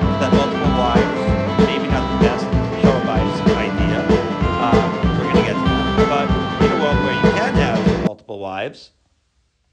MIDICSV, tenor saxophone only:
0, 0, Header, 1, 2, 480
1, 0, Start_track
1, 0, Key_signature, 0, "major"
1, 0, Tempo, 313316
1, 987, Time_signature, 4, 2, 24, 8
1, 12365, End_track
2, 0, Start_track
2, 0, Title_t, "Tenor saxophone"
2, 0, Program_c, 0, 66
2, 44, Note_on_c, 0, 64, 97
2, 809, Note_off_c, 0, 64, 0
2, 835, Note_on_c, 0, 67, 94
2, 992, Note_on_c, 0, 64, 115
2, 1015, Note_off_c, 0, 67, 0
2, 1463, Note_on_c, 0, 62, 98
2, 1486, Note_off_c, 0, 64, 0
2, 1760, Note_on_c, 0, 60, 104
2, 1783, Note_off_c, 0, 62, 0
2, 2257, Note_on_c, 0, 64, 106
2, 2280, Note_off_c, 0, 60, 0
2, 2729, Note_off_c, 0, 64, 0
2, 2751, Note_on_c, 0, 64, 94
2, 3689, Note_off_c, 0, 64, 0
2, 4370, Note_on_c, 0, 67, 91
2, 4853, Note_on_c, 0, 64, 96
2, 4876, Note_off_c, 0, 67, 0
2, 5133, Note_off_c, 0, 64, 0
2, 5160, Note_on_c, 0, 64, 86
2, 5307, Note_off_c, 0, 64, 0
2, 5316, Note_on_c, 0, 64, 89
2, 5614, Note_on_c, 0, 62, 89
2, 5637, Note_off_c, 0, 64, 0
2, 6280, Note_on_c, 0, 64, 89
2, 6303, Note_off_c, 0, 62, 0
2, 6753, Note_off_c, 0, 64, 0
2, 6769, Note_on_c, 0, 65, 100
2, 7656, Note_off_c, 0, 65, 0
2, 7729, Note_on_c, 0, 67, 93
2, 8011, Note_on_c, 0, 65, 97
2, 8034, Note_off_c, 0, 67, 0
2, 8192, Note_off_c, 0, 65, 0
2, 8200, Note_on_c, 0, 64, 87
2, 8328, Note_off_c, 0, 64, 0
2, 8470, Note_on_c, 0, 65, 92
2, 8647, Note_off_c, 0, 65, 0
2, 8658, Note_on_c, 0, 67, 115
2, 9108, Note_off_c, 0, 67, 0
2, 9152, Note_on_c, 0, 69, 106
2, 9612, Note_on_c, 0, 67, 104
2, 9635, Note_off_c, 0, 69, 0
2, 10102, Note_on_c, 0, 69, 105
2, 10125, Note_off_c, 0, 67, 0
2, 10413, Note_on_c, 0, 71, 109
2, 10436, Note_off_c, 0, 69, 0
2, 12032, Note_off_c, 0, 71, 0
2, 12365, End_track
0, 0, End_of_file